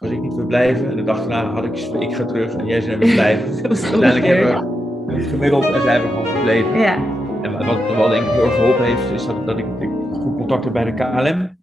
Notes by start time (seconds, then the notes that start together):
0.01 F2 F3 B3 D#4
0.06 G#4
0.61 B2 F#3
0.66 A3 C#4
0.70 D#4 G#4
0.98 A4
1.08 B4
1.19 C#5
1.27 F2 F3 B3 D#4
1.32 G#4
1.61 B4
1.72 C#5
1.82 D#5
1.90 A#2 B3 D4 F4 F#4
1.95 G#4
2.24 B4
2.40 A#4
2.53 F2 F3 B3 D#4
2.58 G#4
3.18 B2 F#3 A3 C#4 D#4 G#4
3.82 F2 F3 B3 D#4 G#4
4.14 D#5
4.25 C#5
4.35 B4
4.44 A#2 B3 D4 F4 F#4 G#4
5.08 D#2 D#3
5.39 F#3 C#4 D#4 F4
5.61 D#5
5.71 A#1 C#5
6.01 F#3 C#4 D#4 F4
6.24 A#4
6.33 F#2 G#4
6.54 F#4
6.65 G#3 A#3 E4 F#4
6.97 C#2 C#3
7.28 G#3 A#3 E4 F#4
7.59 G#2 C4 G#4
7.75 B4
7.80 C5
7.91 G#3 C4 G4 D#5
8.12 D5
8.23 D#2
8.44 C5
8.55 G#3 C4 G4
8.76 A#4
8.86 C2
9.17 A#3 C4 D#4
9.49 B1
9.80 A3 B3 C#4 D#4
10.12 A#1
10.43 G#3 A#3 C#4
10.75 F1
11.06 G#3 A#3 C#4